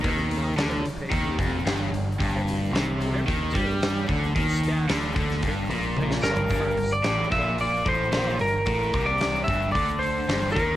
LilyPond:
<<
  \new Staff \with { instrumentName = "Lead electric guitar" } { \time 4/4 \key g \minor \tempo 4 = 111 r1 | r1 | r2. r8 bes'8~ | bes'8. d''8. e''8 d''8 c''4 bes'8~ |
bes'8. d''8. e''8 d''8 c''4 bes'8 | }
  \new Staff \with { instrumentName = "Overdriven electric guitar" } { \clef bass \time 4/4 \key g \minor ees4 d8 r8 ees8 f,8 g,8 g,8 | g,4 c4 ees8 g4 d8 | ees4 d8 d8 g,8 bes,4 g,8 | g,8 g,8 a,8 bes,4 a,8 bes,8 g,8 |
a,8 c4 g,8 d4 g,8 ees8 | }
  \new Staff \with { instrumentName = "Picked electric bass" } { \clef bass \time 4/4 \key g \minor ees,4 d,8 r8 ees,8 f,,8 g,,8 g,,8 | g,,4 c,4 ees,8 g,4 d,8 | ees,4 d,8 d,8 g,,8 bes,,4 g,,8 | g,,8 g,,8 a,,8 bes,,4 a,,8 bes,,8 g,,8 |
a,,8 c,4 g,,8 d,4 g,,8 ees,8 | }
  \new DrumStaff \with { instrumentName = "Drums" } \drummode { \time 4/4 <hho bd>8 hho8 <hho sn>8 hho8 <hho bd>8 <hho bd>8 <hho sn>8 hho8 | <hho bd>8 hho8 <hho sn>8 hho8 <hho bd>8 <hho bd>8 <hho sn>8 <hho bd>8 | <hho bd>8 hho8 <hho sn>8 <hho bd>16 sn16 <hho bd>8 hho8 tommh16 sn16 sn16 tomfh16 | <hho bd>8 hho8 <hho sn>8 <hho bd sn>8 hho8 <hho bd>8 <hho sn>8 hho8 |
<hho bd>8 <hho bd>8 <hho sn>8 <hho bd>8 <hho bd>8 hho8 <hho sn>8 <hho bd>8 | }
>>